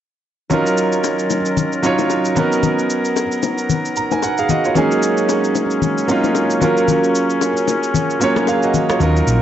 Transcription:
0.50 2.35 D#3 medium
0.50 1.36 F#3 medium
0.50 2.35 F#3 medium
0.50 2.35 C#4 medium
0.50 1.37 C#4 medium
0.50 1.37 D#4 medium
0.50 2.35 F4 medium
0.50 1.38 F4 medium
0.50 4.72 A#4 medium
0.50 1.38 A#4 medium
0.50 low conga medium
0.50 shaker medium
0.66 shaker soft
0.77 shaker loud
0.92 shaker medium
1.04 high bongo medium
1.04 shaker medium
1.19 shaker medium
1.30 low bongo medium
1.30 shaker medium
1.45 shaker medium
1.57 low conga medium
1.57 shaker medium
1.73 shaker soft
1.82 2.34 F#3 medium
1.82 2.36 C#4 medium
1.82 2.37 D#4 medium
1.82 2.37 F4 medium
1.82 2.38 C#5 medium
1.82 shaker medium
1.99 low bongo medium
1.99 shaker soft
2.10 high bongo medium
2.10 shaker medium
2.25 shaker soft
2.35 3.22 F#3 medium
2.35 3.22 B3 medium
2.35 4.73 B3 medium
2.35 3.23 C#4 medium
2.35 4.73 D#4 medium
2.35 3.23 D#4 medium
2.35 3.24 A#4 medium
2.35 low conga medium
2.35 shaker medium
2.52 shaker soft
2.63 low conga medium
2.63 shaker medium
2.79 shaker medium
2.90 shaker loud
3.05 shaker medium
3.16 high bongo medium
3.16 shaker medium
3.32 shaker medium
3.43 low bongo medium
3.43 shaker medium
3.58 shaker medium
3.70 low conga medium
3.70 shaker medium
3.85 shaker soft
3.96 4.11 A#5 medium
3.96 shaker medium
4.11 4.22 G#5 medium
4.11 low bongo medium
4.11 shaker soft
4.22 4.48 F#5 medium
4.22 high bongo medium
4.22 shaker medium
4.38 4.49 G#4 medium
4.38 4.49 F5 medium
4.38 shaker soft
4.49 4.65 F#4 medium
4.49 4.64 D#5 medium
4.49 4.74 F#5 medium
4.49 low conga medium
4.49 shaker medium
4.65 4.90 F4 medium
4.65 4.90 C#5 medium
4.65 shaker soft
4.74 5.61 F#3 medium
4.74 6.60 F#3 medium
4.74 6.60 G#3 medium
4.74 5.61 A#3 medium
4.74 8.83 C#4 medium
4.74 5.62 C#4 medium
4.74 5.62 D#4 medium
4.74 5.63 G#4 medium
4.74 low conga medium
4.74 shaker medium
4.92 shaker soft
5.03 shaker loud
5.17 shaker medium
5.29 high bongo medium
5.29 shaker medium
5.44 shaker soft
5.55 low bongo medium
5.55 shaker medium
5.71 shaker medium
5.82 low conga medium
5.82 shaker medium
5.98 shaker soft
6.07 6.59 F#3 medium
6.07 6.60 A#3 medium
6.07 6.61 C#4 medium
6.07 6.62 D#4 medium
6.07 6.62 F4 medium
6.07 shaker medium
6.24 low bongo medium
6.24 shaker soft
6.35 high bongo medium
6.35 shaker medium
6.50 shaker soft
6.60 7.47 F#3 medium
6.60 8.83 F#3 medium
6.60 7.47 A#3 medium
6.60 7.48 C#4 medium
6.60 9.42 F4 medium
6.60 7.48 F4 medium
6.60 8.83 G#4 medium
6.60 8.83 A#4 medium
6.60 7.49 A#4 medium
6.60 low conga medium
6.60 shaker medium
6.77 shaker medium
6.88 low conga medium
6.88 shaker medium
7.04 shaker soft
7.15 shaker loud
7.30 shaker medium
7.41 high bongo medium
7.41 shaker medium
7.57 shaker medium
7.68 low bongo medium
7.68 shaker medium
7.83 shaker medium
7.94 low conga medium
7.94 shaker medium
8.10 shaker soft
8.20 8.86 F#3 medium
8.20 8.86 A#3 medium
8.20 8.87 C#4 medium
8.20 8.48 F4 medium
8.20 8.49 C#5 medium
8.20 shaker medium
8.36 cross-stick medium
8.36 low bongo medium
8.36 shaker soft
8.47 8.63 G#4 medium
8.47 8.62 F5 medium
8.47 high bongo medium
8.47 shaker medium
8.63 8.89 F#4 medium
8.63 8.88 D#5 medium
8.63 shaker medium
8.74 low conga medium
8.74 shaker medium
8.90 9.00 F4 medium
8.90 9.15 C#5 medium
8.90 cross-stick medium
8.90 shaker medium
8.99 9.21 D#2 medium
8.99 9.42 D#3 medium
8.99 9.42 F#3 medium
8.99 9.42 C#4 medium
8.99 9.42 D#4 medium
8.99 9.42 F4 medium
8.99 9.42 A#4 medium
8.99 low conga medium
8.99 shaker medium
9.16 shaker soft
9.27 9.42 A#1 loud
9.27 shaker loud

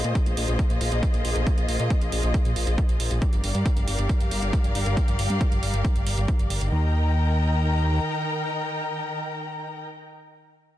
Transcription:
0.00 3.18 A#3 medium
0.00 3.18 F4 medium
0.00 3.18 G#4 medium
0.00 3.18 C5 medium
0.00 3.18 D#5 medium
0.04 0.14 A#2 medium
0.04 closed hi-hat soft
0.15 kick loud
0.15 closed hi-hat medium
0.26 0.35 A#1 medium
0.26 closed hi-hat soft
0.37 0.46 A#1 loud
0.37 open hi-hat medium
0.48 0.57 A#1 medium
0.48 closed hi-hat soft
0.59 kick loud
0.59 closed hi-hat medium
0.70 0.79 A#2 medium
0.70 closed hi-hat soft
0.81 0.90 A#1 loud
0.81 open hi-hat medium
0.92 1.01 A#1 medium
0.92 closed hi-hat soft
1.03 kick loud
1.03 closed hi-hat medium
1.14 1.23 A#1 medium
1.14 closed hi-hat soft
1.25 1.34 A#1 medium
1.25 open hi-hat medium
1.36 1.45 A#1 medium
1.36 closed hi-hat soft
1.47 kick loud
1.47 closed hi-hat medium
1.58 1.67 A#1 medium
1.58 closed hi-hat soft
1.69 1.78 A#1 loud
1.69 open hi-hat medium
1.79 1.89 A#2 medium
1.79 closed hi-hat soft
1.90 kick loud
1.90 closed hi-hat medium
2.01 2.11 A#1 medium
2.01 closed hi-hat soft
2.12 2.22 A#1 loud
2.12 open hi-hat medium
2.23 2.33 A#1 medium
2.23 closed hi-hat soft
2.34 kick loud
2.34 closed hi-hat medium
2.45 2.54 A#2 medium
2.45 closed hi-hat soft
2.56 2.65 A#1 medium
2.56 open hi-hat medium
2.67 2.76 A#1 medium
2.67 closed hi-hat soft
2.78 kick loud
2.78 closed hi-hat medium
2.89 2.98 A#1 medium
2.89 closed hi-hat soft
3.00 3.09 A#1 medium
3.00 open hi-hat medium
3.11 3.20 A#1 medium
3.11 closed hi-hat soft
3.22 6.69 G3 medium
3.22 6.69 G4 medium
3.22 6.69 A#4 medium
3.22 6.69 D5 medium
3.22 6.69 F5 medium
3.22 kick loud
3.22 closed hi-hat medium
3.33 3.42 G1 medium
3.33 closed hi-hat medium
3.44 3.53 G1 loud
3.44 open hi-hat medium
3.55 3.64 G2 medium
3.55 closed hi-hat medium
3.66 kick loud
3.66 closed hi-hat medium
3.77 3.86 G1 medium
3.77 closed hi-hat soft
3.88 3.97 G1 loud
3.88 open hi-hat medium
3.98 4.08 G1 medium
3.98 closed hi-hat medium
4.09 kick loud
4.09 closed hi-hat medium
4.20 4.30 G2 medium
4.20 closed hi-hat soft
4.31 4.41 G1 medium
4.31 open hi-hat medium
4.42 4.51 G1 medium
4.42 closed hi-hat soft
4.53 kick loud
4.53 closed hi-hat medium
4.64 4.73 G1 medium
4.64 closed hi-hat soft
4.75 4.84 G1 loud
4.75 open hi-hat medium
4.86 4.95 G1 medium
4.86 closed hi-hat medium
4.97 kick loud
4.97 closed hi-hat medium
5.08 5.17 G1 medium
5.08 closed hi-hat medium
5.19 5.28 G1 loud
5.19 open hi-hat medium
5.30 5.39 G2 medium
5.30 closed hi-hat medium
5.41 kick loud
5.41 closed hi-hat medium
5.52 5.61 G1 medium
5.52 closed hi-hat soft
5.63 5.72 G1 loud
5.63 open hi-hat medium
5.74 5.83 G1 medium
5.74 closed hi-hat medium
5.85 kick loud
5.85 closed hi-hat medium
5.95 6.05 G1 medium
5.95 closed hi-hat medium
6.06 6.16 G1 medium
6.06 open hi-hat medium
6.17 6.27 G1 medium
6.17 closed hi-hat soft
6.28 kick loud
6.28 closed hi-hat medium
6.39 6.49 G1 medium
6.39 closed hi-hat soft
6.50 6.59 G1 medium
6.50 open hi-hat medium
6.61 6.70 G1 medium
6.61 closed hi-hat soft
6.72 7.99 D#2 medium
6.72 9.81 D#3 medium
6.72 9.81 D#4 medium
6.72 9.81 A#4 medium
6.72 9.81 G5 medium
6.72 9.81 A#5 medium

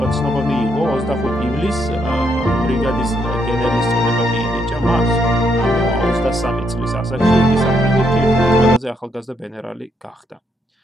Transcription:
0.00 2.41 D2 medium
0.00 0.43 A3 soft
0.00 0.23 D4 soft
0.00 0.63 F4 soft
0.00 0.83 A4 medium
0.00 1.43 A5 soft
0.04 2.41 D2 medium
0.04 2.47 D3 medium
0.04 2.41 D3 medium
0.04 0.83 A3 medium
0.04 0.84 A3 medium
0.04 0.20 F4 medium
0.04 0.83 A4 medium
0.04 0.20 D5 medium
0.04 0.87 F5 medium
0.04 0.84 A5 medium
0.24 2.83 D4 medium
0.44 2.24 A3 medium
0.44 0.61 F4 medium
0.44 0.60 D5 medium
0.64 1.03 F4 medium
0.84 1.25 G3 medium
0.84 1.26 G3 medium
0.84 1.01 F4 medium
0.84 1.25 G4 medium
0.84 1.84 A4 medium
0.84 1.01 D5 medium
0.84 1.28 E5 medium
0.84 1.25 G5 medium
1.05 2.04 F4 medium
1.25 2.05 F3 medium
1.25 2.06 F3 medium
1.25 2.41 A3 soft
1.25 1.41 F4 medium
1.25 2.05 F4 medium
1.25 2.41 F4 soft
1.25 2.41 A4 medium
1.25 1.42 D5 medium
1.25 2.06 D5 medium
1.25 2.06 F5 medium
1.25 2.06 F5 loud
1.44 2.48 A5 medium
1.65 1.81 F4 medium
1.65 1.83 D5 medium
1.85 2.48 A4 medium
2.04 2.45 C4 medium
2.04 2.21 F4 medium
2.04 3.03 F4 medium
2.04 2.45 C5 medium
2.04 2.22 D5 medium
2.04 2.44 A5 medium
2.04 2.44 C6 medium
2.04 2.46 C6 medium
2.25 2.48 A3 medium
2.45 4.79 A#1 medium
2.45 7.17 A#1 medium
2.45 4.82 A#2 medium
2.45 4.79 A#2 medium
2.45 2.84 A#3 medium
2.45 2.61 F4 medium
2.45 2.84 A#4 medium
2.45 2.62 D5 medium
2.45 2.84 F5 medium
2.45 2.85 A#5 medium
2.65 5.01 F3 medium
2.83 3.23 A3 medium
2.83 3.24 A3 medium
2.83 4.62 D4 medium
2.83 3.01 F4 medium
2.83 3.23 A4 medium
2.83 3.01 D5 medium
2.83 3.24 F5 medium
2.83 3.24 A5 medium
2.83 3.25 A5 loud
3.04 4.42 F4 medium
3.23 4.67 A#3 loud
3.23 4.82 A#3 medium
3.23 3.40 F4 medium
3.23 4.83 A#4 loud
3.23 5.62 C5 medium
3.23 3.41 D5 medium
3.23 4.55 G5 loud
3.23 4.82 A#5 loud
3.43 4.22 D5 medium
3.63 4.79 D4 medium
3.63 3.80 F4 medium
3.63 4.79 F4 medium
3.63 4.79 C5 medium
3.63 3.80 D5 medium
3.83 6.21 C6 medium
4.03 4.19 F4 medium
4.03 4.20 D5 medium
4.24 5.82 D5 medium
4.43 4.59 F4 medium
4.43 5.42 F4 medium
4.43 4.60 D5 medium
4.63 5.22 D4 medium
4.82 7.17 A#1 medium
4.82 7.24 A#2 medium
4.82 7.17 A#2 medium
4.82 5.61 A#3 loud
4.82 5.62 A#3 loud
4.82 5.00 F4 medium
4.82 5.61 A#4 loud
4.82 5.00 D5 medium
4.82 5.63 F5 loud
4.82 5.61 A#5 loud
5.03 8.76 F3 medium
5.23 7.00 D4 medium
5.23 5.40 F4 medium
5.23 5.39 D5 medium
5.43 6.80 F4 medium
5.62 6.02 G3 medium
5.62 5.79 F4 medium
5.62 6.02 G4 loud
5.62 7.97 C5 medium
5.62 5.80 D5 medium
5.62 6.03 E5 loud
5.62 6.02 G5 loud
5.62 6.02 G5 medium
5.83 6.60 D5 medium
6.01 6.41 F3 medium
6.01 7.17 D4 medium
6.01 6.17 F4 medium
6.01 6.42 F4 medium
6.01 7.17 F4 medium
6.01 7.17 C5 medium
6.01 6.41 D5 medium
6.01 6.19 D5 medium
6.01 6.41 F5 medium
6.01 6.42 F5 loud
6.22 8.55 C6 medium
6.42 6.58 F4 medium
6.42 6.59 D5 medium
6.62 7.24 D5 medium
6.81 6.97 F4 medium
6.81 7.78 F4 medium
6.81 6.98 D5 medium
7.01 7.24 D4 medium
7.19 8.76 F1 loud
7.19 8.76 F1 medium
7.19 8.76 F2 medium
7.19 7.56 A3 loud
7.19 7.57 A3 loud
7.19 7.37 F4 medium
7.19 7.57 A4 loud
7.19 7.37 C5 loud
7.19 7.61 F5 loud
7.19 7.57 A5 loud
7.40 8.76 C3 medium
7.59 7.98 G3 loud
7.59 7.99 G3 loud
7.59 8.76 C4 medium
7.59 7.76 F4 medium
7.59 7.99 G4 loud
7.59 7.76 C5 medium
7.59 7.99 E5 loud
7.59 7.99 G5 loud
7.59 8.00 G5 loud
7.79 8.16 F4 medium
7.97 8.76 A3 loud
7.97 8.15 F4 medium
7.97 8.76 A4 loud
7.97 8.76 C5 medium
7.97 8.14 C5 medium
7.97 8.76 F5 loud
7.97 8.76 A5 loud
8.18 8.76 F4 medium
8.37 8.76 C4 medium
8.37 8.54 F4 medium
8.37 8.76 F4 medium
8.37 8.54 C5 medium
8.37 8.76 C5 medium
8.37 8.75 F5 medium
8.56 8.76 C6 medium

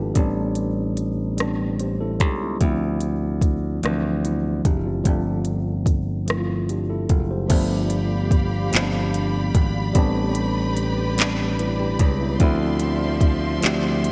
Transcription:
0.00 0.12 G#1 medium
0.00 0.18 D4 soft
0.00 0.17 E4 medium
0.00 0.17 F4 medium
0.00 0.34 G4 soft
0.00 0.18 A4 medium
0.00 0.17 B4 medium
0.14 2.20 A1 medium
0.14 0.91 G3 medium
0.14 0.92 B3 medium
0.14 0.93 C4 medium
0.14 kick medium
0.14 closed hi-hat medium
0.19 0.94 D4 medium
0.55 closed hi-hat soft
0.97 closed hi-hat soft
1.37 2.14 G3 medium
1.37 1.79 B3 medium
1.37 1.80 C4 medium
1.37 cross-stick medium
1.37 closed hi-hat medium
1.42 1.81 D4 medium
1.80 1.99 G4 soft
1.80 1.99 C5 medium
1.80 closed hi-hat soft
2.01 2.20 E4 medium
2.01 2.19 A4 medium
2.20 2.57 C#2 medium
2.20 2.40 D4 soft
2.20 2.40 G4 medium
2.20 kick medium
2.20 closed hi-hat soft
2.42 2.80 B3 soft
2.42 2.63 E4 soft
2.60 3.79 D2 medium
2.60 3.36 F3 medium
2.60 3.37 A3 medium
2.60 3.38 C4 medium
2.60 kick medium
2.60 closed hi-hat medium
2.65 3.39 E4 medium
3.01 closed hi-hat soft
3.41 kick medium
3.41 closed hi-hat soft
3.82 4.61 D2 medium
3.82 3.89 E3 soft
3.82 4.60 A3 medium
3.82 4.25 C4 medium
3.82 cross-stick medium
3.82 closed hi-hat medium
3.86 4.62 F3 medium
3.86 4.25 D4 medium
4.25 4.63 B3 soft
4.25 4.63 E4 medium
4.25 closed hi-hat soft
4.65 5.02 F#1 medium
4.65 4.85 D4 medium
4.65 4.85 G4 medium
4.65 kick medium
4.65 closed hi-hat soft
4.86 5.06 C4 soft
4.86 5.24 F4 medium
5.04 7.06 G1 medium
5.04 5.81 F3 medium
5.04 5.82 A3 medium
5.04 5.83 C4 medium
5.04 kick medium
5.04 closed hi-hat medium
5.09 5.84 D4 medium
5.45 closed hi-hat soft
5.86 kick medium
5.86 closed hi-hat soft
6.26 7.04 F3 medium
6.26 7.04 A3 medium
6.26 7.05 C4 medium
6.26 cross-stick loud
6.26 closed hi-hat medium
6.31 6.36 E4 medium
6.38 6.74 F4 medium
6.69 6.89 D4 soft
6.69 6.89 G4 soft
6.69 closed hi-hat soft
6.90 7.28 E4 medium
6.90 7.28 A4 medium
7.09 7.47 F#1 medium
7.09 kick medium
7.09 closed hi-hat medium
7.31 7.69 G4 soft
7.31 7.69 C5 medium
7.48 8.69 G1 loud
7.48 8.26 F3 medium
7.48 8.26 A3 medium
7.48 8.27 B3 medium
7.48 9.93 G4 medium
7.48 14.12 D5 medium
7.48 9.93 F5 medium
7.48 12.36 B5 medium
7.48 kick loud
7.48 closed hi-hat medium
7.48 crash medium
7.53 8.28 D4 medium
7.90 closed hi-hat medium
8.31 kick medium
8.31 closed hi-hat soft
8.71 9.51 G1 medium
8.71 9.48 F3 medium
8.71 9.49 A3 medium
8.71 9.50 B3 medium
8.71 closed hi-hat medium
8.75 8.81 C4 medium
8.75 clap loud
8.82 9.54 D4 medium
9.14 closed hi-hat soft
9.55 9.92 G#1 medium
9.55 kick loud
9.55 closed hi-hat medium
9.93 11.95 A1 medium
9.93 10.71 G3 medium
9.93 10.71 B3 medium
9.93 10.72 C4 medium
9.93 12.38 G4 medium
9.93 12.37 B4 medium
9.93 kick loud
9.93 closed hi-hat medium
9.98 10.73 D4 loud
10.35 closed hi-hat medium
10.77 closed hi-hat soft
11.16 11.93 G3 medium
11.16 11.58 B3 medium
11.16 11.59 C4 medium
11.16 closed hi-hat medium
11.20 11.60 D4 medium
11.20 clap loud
11.59 11.79 E4 medium
11.59 11.78 B4 medium
11.59 closed hi-hat soft
11.80 12.18 D4 medium
11.80 12.18 G4 medium
11.99 12.36 C#2 medium
11.99 kick medium
11.99 closed hi-hat medium
12.21 12.59 B3 medium
12.21 12.42 E4 medium
12.39 13.59 D2 loud
12.39 13.16 F3 medium
12.39 14.12 F3 medium
12.39 13.17 A3 medium
12.39 13.17 C4 medium
12.39 14.12 E5 medium
12.39 14.12 C6 medium
12.39 kick medium
12.39 closed hi-hat medium
12.44 13.18 E4 loud
12.80 closed hi-hat medium
13.21 kick medium
13.21 closed hi-hat soft
13.61 14.12 D2 medium
13.61 14.12 F3 medium
13.61 14.12 A3 medium
13.61 14.12 C4 medium
13.61 clap loud
13.61 closed hi-hat medium
13.66 14.12 G4 medium
14.04 closed hi-hat medium

